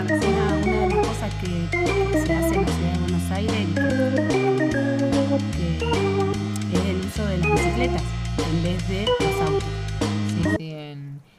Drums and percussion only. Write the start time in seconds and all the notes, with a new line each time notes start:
0.08 ride
0.21 kick, snare, hi-hat pedal, ride
0.49 ride
0.63 kick, ride
0.90 ride
1.03 kick, snare, hi-hat pedal, ride
1.31 ride
1.44 kick, ride
1.72 ride
1.85 kick, snare, hi-hat pedal, ride
2.13 ride
2.26 kick, ride
2.53 ride
2.67 kick, snare, hi-hat pedal, ride
2.95 ride
3.08 kick, ride
3.35 ride
3.48 kick, snare, hi-hat pedal, ride
3.76 ride
3.90 kick, ride
4.16 ride
4.30 kick, snare, hi-hat pedal, ride
4.58 ride
4.71 kick, ride
4.99 ride
5.12 kick, snare, hi-hat pedal, ride
5.39 ride
5.52 kick, ride
5.80 ride
5.93 kick, snare, hi-hat pedal, ride
6.20 ride
6.34 kick, ride
6.61 ride
6.75 kick, snare, hi-hat pedal, ride
7.03 ride
7.16 kick, ride
7.43 ride
7.56 kick, snare, hi-hat pedal, ride
7.84 ride
7.98 kick, ride
8.25 ride
8.38 kick, snare, hi-hat pedal, ride
8.65 ride
8.79 kick, ride
9.07 ride
9.20 kick, snare, hi-hat pedal, ride
9.47 ride
9.60 kick, ride
9.88 ride
10.01 kick, snare, hi-hat pedal, ride
10.29 ride
10.42 kick, ride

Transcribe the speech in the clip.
haciendo. una, una de las cosas que, que se hace en la ciudad de Buenos Aires y que, que, que, es el uso de las bicicletas en vez de los autos. Sí, ¿no? sí, en,